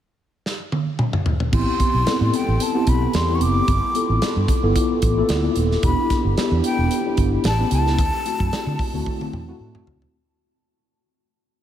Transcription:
0.46 snare soft
0.72 high tom medium
0.99 mid tom medium
1.13 mid tom medium
1.26 floor tom medium
1.40 floor tom medium
1.52 1.63 A1 loud
1.52 1.95 B3 medium
1.52 1.95 C4 medium
1.52 1.95 E4 medium
1.52 1.95 G4 medium
1.52 2.37 C6 medium
1.52 kick medium
1.52 crash medium
1.80 kick medium
1.80 closed hi-hat medium
1.94 2.03 B1 medium
2.06 2.58 B3 medium
2.06 2.58 C4 medium
2.06 2.58 E4 medium
2.06 2.59 A4 medium
2.06 snare loud
2.06 closed hi-hat medium
2.21 2.30 A2 medium
2.34 2.64 G5 medium
2.34 closed hi-hat medium
2.48 2.57 A1 medium
2.60 2.90 A5 medium
2.60 closed hi-hat medium
2.74 3.15 B3 medium
2.74 3.15 C4 medium
2.74 3.15 E4 medium
2.74 3.15 G4 medium
2.87 3.06 B1 medium
2.87 3.17 B5 medium
2.87 kick medium
2.87 closed hi-hat medium
3.14 3.43 E2 medium
3.14 3.37 C6 medium
3.14 snare loud
3.14 closed hi-hat medium
3.28 3.68 B3 medium
3.28 3.68 C4 medium
3.28 3.68 E4 medium
3.28 3.69 G4 medium
3.35 3.44 C#6 medium
3.41 3.60 F#1 medium
3.41 4.23 D6 loud
3.41 closed hi-hat medium
3.68 3.78 G1 loud
3.68 kick medium
3.68 closed hi-hat medium
3.95 4.47 B3 medium
3.95 4.46 E4 soft
3.95 4.47 F4 medium
3.95 4.47 A4 medium
3.95 closed hi-hat medium
4.09 4.18 A1 medium
4.22 snare loud
4.22 closed hi-hat medium
4.36 4.45 G2 medium
4.48 kick medium
4.48 closed hi-hat medium
4.63 4.72 G1 medium
4.63 5.03 B3 medium
4.63 5.04 E4 medium
4.63 5.04 F4 medium
4.63 5.04 A4 medium
4.76 kick medium
4.76 closed hi-hat medium
5.02 5.21 A1 medium
5.02 kick medium
5.02 closed hi-hat medium
5.17 5.23 A#3 medium
5.17 5.69 E4 medium
5.17 5.69 F4 medium
5.17 5.69 A4 medium
5.23 5.71 B3 medium
5.29 5.48 D2 medium
5.29 snare loud
5.29 closed hi-hat medium
5.56 5.75 D#1 medium
5.56 closed hi-hat medium
5.71 snare soft
5.83 5.93 E1 medium
5.83 6.25 B3 medium
5.83 6.26 D4 medium
5.83 6.26 E4 medium
5.83 6.26 G4 medium
5.83 6.34 B5 loud
5.83 kick loud
5.83 closed hi-hat medium
6.10 kick medium
6.10 snare soft
6.10 closed hi-hat medium
6.25 6.33 G1 medium
6.37 6.89 B3 medium
6.37 6.89 D4 medium
6.37 6.89 E4 medium
6.37 6.89 G4 medium
6.37 muted fingered electric bass stroke soft
6.37 snare loud
6.37 closed hi-hat medium
6.51 6.60 E2 medium
6.64 7.15 G5 loud
6.64 closed hi-hat medium
6.78 6.87 E1 medium
6.91 closed hi-hat medium
7.06 7.45 B3 medium
7.06 7.45 D4 medium
7.06 7.45 E4 medium
7.06 7.45 G4 medium
7.17 7.36 G1 medium
7.17 kick medium
7.17 closed hi-hat medium
7.44 7.63 A1 medium
7.44 7.71 A5 medium
7.44 snare loud
7.44 closed hi-hat medium
7.59 7.99 B3 medium
7.59 7.99 C#4 medium
7.59 7.99 E4 medium
7.59 7.99 G4 medium
7.71 7.99 C#2 medium
7.71 9.57 A5 loud
7.71 closed hi-hat medium
7.87 snare soft
7.99 8.09 D2 medium
7.99 kick loud
7.99 closed hi-hat medium
8.25 8.77 A3 medium
8.25 8.77 C4 medium
8.25 8.77 E4 medium
8.25 8.78 F#4 medium
8.25 closed hi-hat medium
8.40 8.49 F#2 medium
8.40 kick medium
8.52 muted fingered electric bass stroke soft
8.52 snare loud
8.52 closed hi-hat medium
8.67 8.75 D3 medium
8.79 kick medium
8.79 open hi-hat medium
8.93 9.02 D2 medium
8.93 9.34 A3 medium
8.93 9.34 C4 medium
8.93 9.34 E4 medium
8.93 9.35 F#4 medium
9.06 kick medium
9.06 high tom soft
9.21 high tom soft
9.33 9.52 E2 medium
9.33 mid tom medium
9.48 9.99 A3 medium
9.48 9.99 C4 medium
9.48 9.99 E4 medium
9.48 10.00 F#4 medium
9.60 9.79 A2 medium
9.75 mid tom medium
9.87 10.06 C#2 medium
9.87 floor tom medium
10.02 floor tom medium

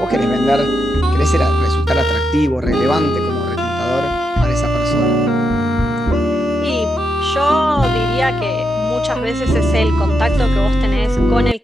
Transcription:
0.00 0.90 G#1 medium
0.00 0.17 F4 medium
0.10 2.64 G#3 soft
0.10 2.66 A#3 soft
0.10 0.65 C4 soft
0.10 2.67 D#4 soft
0.10 2.67 G5 medium
0.16 0.98 G#4 medium
0.67 2.66 C4 soft
0.67 2.67 D4 soft
0.67 2.67 G4 soft
0.94 2.62 D#2 medium
1.03 1.80 G4 medium
1.87 2.48 A#4 medium
2.62 4.06 F2 medium
2.62 4.35 F3 soft
2.62 4.36 G#3 soft
2.68 4.38 C4 soft
2.68 4.39 D#4 soft
2.73 3.31 G#4 medium
2.73 4.40 G5 soft
3.30 3.54 G4 medium
3.57 4.44 F4 medium
4.10 muted upright bass stroke soft
4.36 5.46 A#1 medium
4.43 5.29 D4 medium
4.91 6.05 D3 medium
4.91 6.06 G#3 soft
4.97 6.07 A#3 soft
4.97 6.09 C#5 soft
5.02 6.10 F#4 medium
5.27 6.14 A#3 medium
5.50 5.76 F#2 soft
5.78 6.05 A#2 medium
6.06 7.72 D#2 medium
6.06 9.46 D#3 soft
6.06 7.47 G3 soft
6.06 9.47 A#3 soft
6.10 6.71 D4 medium
6.10 9.48 F4 soft
6.10 9.48 D5 soft
6.70 6.99 D#4 medium
6.97 7.62 G4 medium
7.49 9.47 G3 soft
7.49 9.47 C4 soft
7.49 9.48 D#4 soft
7.77 9.42 A#1 medium
7.83 8.43 F4 medium
8.41 9.17 D#4 medium
9.16 9.27 B3 soft
9.25 9.54 C4 medium
9.46 10.27 D2 medium
9.46 11.18 C3 soft
9.46 11.16 F3 soft
9.46 11.17 G#3 soft
9.46 11.18 D4 soft
9.46 11.18 E4 soft
9.52 9.83 D4 medium
9.82 10.11 E4 medium
10.10 10.39 D4 medium
10.31 11.12 F#1 medium
10.38 10.98 C4 medium
10.97 11.52 B3 medium
11.17 11.52 G1 medium
11.17 11.52 F3 soft
11.17 11.52 G3 soft
11.17 11.52 B3 soft
11.17 11.52 D#4 soft
11.21 11.52 F4 soft

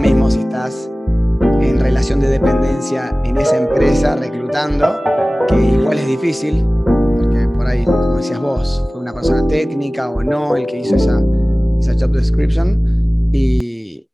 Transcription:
0.03 0.33 A1 loud
0.03 1.37 E3 medium
0.03 1.37 A3 medium
0.03 1.38 C4 medium
0.08 1.39 G4 medium
1.07 1.35 A1 medium
1.41 1.69 G1 loud
1.41 2.40 F3 medium
1.41 2.43 A#3 medium
1.41 2.43 D4 medium
1.41 2.43 G4 medium
1.74 2.03 A1 medium
2.09 2.38 G1 medium
2.41 2.71 F1 medium
2.41 3.75 F3 medium
2.41 3.76 C4 medium
2.41 3.77 D#4 medium
2.46 2.78 G#4 medium
3.11 3.40 F1 loud
3.36 3.46 G#4 medium
3.36 3.46 D5 medium
3.45 3.67 A#4 medium
3.45 3.66 D#5 medium
3.68 3.72 E1 soft
3.68 3.81 G4 soft
3.68 4.01 C5 medium
3.77 4.08 E1 medium
3.77 5.45 E3 medium
3.77 5.46 B3 medium
3.77 5.47 D4 medium
3.83 4.81 G4 medium
4.49 4.79 D5 medium
4.70 4.79 E1 medium
4.83 5.03 B4 medium
4.83 5.03 E5 medium
5.06 5.16 A4 medium
5.06 5.15 D5 medium
5.06 5.15 F#5 medium
5.18 5.38 G4 medium
5.18 5.38 C#5 medium
5.18 5.48 G5 medium
5.40 5.72 F#4 soft
5.40 5.71 B4 medium
5.49 5.78 A1 loud
5.49 6.83 E3 medium
5.49 6.83 A3 medium
5.49 6.84 C4 medium
5.54 6.85 G4 medium
6.52 6.81 A1 medium
6.86 7.15 G1 loud
6.86 7.85 F3 medium
6.86 7.88 A#3 medium
6.86 7.89 D4 medium
6.86 7.89 G4 medium
7.20 7.49 A1 medium
7.54 7.83 G1 medium
7.86 8.17 F1 medium
7.86 9.20 F3 medium
7.86 9.21 C4 medium
7.86 9.22 D#4 medium
7.92 9.23 G#4 medium
8.56 8.85 F1 medium
9.13 9.17 E1 soft
9.22 9.53 E1 medium
9.22 10.90 E3 medium
9.22 10.91 B3 medium
9.22 10.25 D4 medium
9.28 10.26 G4 medium
10.15 10.25 E1 medium
10.27 10.48 A4 medium
10.27 10.48 D5 medium
10.50 10.82 F#4 medium
10.50 10.82 B4 medium
10.84 11.16 D4 soft
10.84 11.16 G4 medium
10.89 13.60 G3 medium
10.89 13.60 C4 medium
10.95 13.60 A1 medium
10.95 13.60 E4 medium
11.00 13.60 A4 medium

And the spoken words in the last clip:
mismo si estás en relación de dependencia en esa empresa reclutando, que igual es difícil, porque por ahí, como decías vos, fue una persona técnica o no el que hizo esa, esa job description, y,